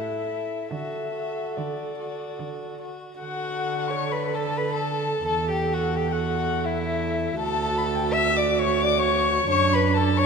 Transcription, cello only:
0.00 0.59 A2 soft
0.71 1.45 D3 soft
1.57 2.28 D3 soft
2.40 3.08 D3 soft
3.20 5.25 D3 soft
5.27 7.36 E2 medium
7.40 9.46 D2 medium
9.50 10.25 F#2 medium

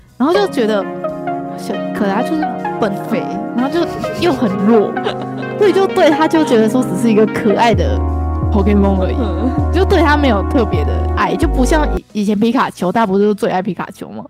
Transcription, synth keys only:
0.34 1.72 D#5 loud
0.81 2.20 F4 medium
1.27 2.66 C#4 medium
1.73 2.18 D#5 loud
1.96 3.35 F#4 medium
2.19 3.57 D#5 loud
2.66 4.04 F4 medium
3.12 4.04 C#4 medium
3.58 4.04 D#5 loud
3.81 4.04 F#4 medium
4.05 5.41 C5 loud
4.50 5.88 G#4 medium
4.96 5.88 C4 medium
5.42 5.89 C5 loud
5.65 5.88 A#4 medium
5.89 7.26 A#4 loud
6.34 7.73 D#4 medium
6.81 7.73 C4 medium
7.27 7.73 A#4 medium
7.50 7.73 G#4 medium

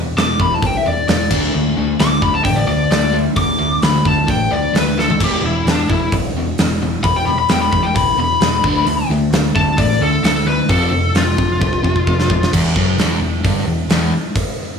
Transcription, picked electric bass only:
0.00 0.12 E1 medium
0.16 0.34 E1 medium
0.40 0.58 E1 medium
0.62 0.80 B1 medium
0.86 1.04 E1 medium
1.09 1.27 E1 medium
1.31 1.49 D2 medium
1.55 1.73 D2 loud
1.76 1.95 D2 medium
2.00 2.18 D2 medium
2.22 2.41 D2 loud
2.45 2.63 A1 medium
2.67 2.86 D2 medium
2.90 3.27 D2 medium
3.37 3.55 D2 loud
3.60 3.78 D2 medium
3.82 4.00 D2 medium
4.05 4.24 D2 medium
4.28 4.47 A1 medium
4.51 4.69 D2 medium
4.73 5.10 D2 medium
5.20 5.39 E1 loud
5.42 5.61 E1 medium
5.65 5.84 E1 medium
5.89 6.07 E1 medium
6.12 6.30 B1 medium
6.34 6.53 E1 medium
6.59 6.95 E1 medium
7.04 7.22 E1 medium
7.26 7.44 E1 medium
7.50 7.68 E1 medium
7.72 7.90 E1 medium
7.95 8.13 B1 medium
8.18 8.36 E1 medium
8.41 8.59 E1 medium
8.64 8.82 D2 medium
8.85 9.04 D2 loud
9.09 9.27 D2 medium
9.30 9.49 D2 medium
9.55 9.73 D2 medium
9.79 9.97 A1 medium
10.00 10.18 D2 medium
10.22 10.59 D2 medium
10.69 10.88 F1 loud
10.91 11.10 F1 medium
11.15 11.33 F1 loud
11.38 11.56 F1 loud
11.62 11.80 C2 medium
11.84 12.02 F1 medium
12.08 12.44 F1 medium
12.53 12.74 E1 medium
12.76 12.97 F#1 medium
12.98 13.19 E1 medium
13.19 13.41 E1 medium
13.45 13.65 G1 medium
13.65 13.87 E1 medium
13.88 14.10 E1 medium

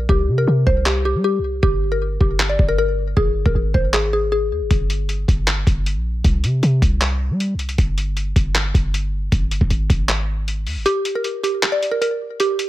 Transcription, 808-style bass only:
0.09 0.30 C2 loud
0.28 0.47 C3 loud
0.47 0.66 C3 loud
0.67 1.16 C2 loud
1.15 1.40 G3 medium
1.39 1.62 C2 medium
1.63 2.18 G1 loud
2.21 2.58 G1 loud
2.59 3.14 G1 loud
3.17 3.37 G#1 loud
3.36 3.45 G1 loud
3.46 3.54 G#1 loud
3.55 3.74 G#1 loud
3.74 4.53 G#1 loud
4.51 4.62 D#2 medium
4.61 4.70 G#1 loud
4.71 5.26 G1 loud
5.28 5.65 G1 loud
5.67 5.97 G1 loud
5.96 6.23 A#1 loud
6.24 6.45 C2 loud
6.44 6.62 C3 loud
6.63 6.81 C3 loud
6.82 7.32 C2 loud
7.30 7.56 G3 loud
7.54 7.77 C2 loud
7.78 8.34 G1 loud
8.36 8.73 G1 loud
8.75 9.30 G1 loud
9.32 9.53 G#1 loud
9.51 9.60 G1 loud
9.61 9.70 G#1 loud
9.70 9.89 G#1 loud
9.90 10.68 G#1 loud
10.67 10.78 D#2 medium
10.76 10.85 G#1 loud

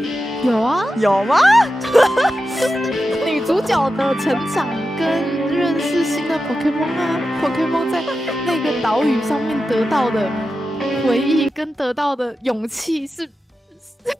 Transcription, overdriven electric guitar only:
0.04 1.10 D3 medium
0.04 1.11 A3 medium
0.04 1.12 D4 medium
1.12 2.90 C3 medium
1.12 2.91 G3 loud
1.12 2.92 C4 loud
2.92 3.98 A2 medium
2.92 3.99 E3 loud
2.92 4.00 A3 loud
4.00 5.77 G2 medium
4.00 5.78 D3 medium
4.00 5.79 G3 loud
5.79 6.85 D3 loud
5.79 6.86 A3 medium
5.83 6.87 D4 loud
6.87 7.93 C3 medium
6.87 7.94 G3 medium
6.87 7.94 C4 medium
7.94 8.64 C3 medium
7.94 8.65 G3 medium
7.94 8.66 C4 loud
8.65 9.71 A2 medium
8.65 9.73 E3 loud
8.65 9.73 A3 loud
9.73 10.79 G2 medium
9.73 10.80 D3 medium
9.73 10.81 G3 loud
10.80 11.48 G2 medium
10.80 11.48 D3 medium
10.80 11.48 G3 medium

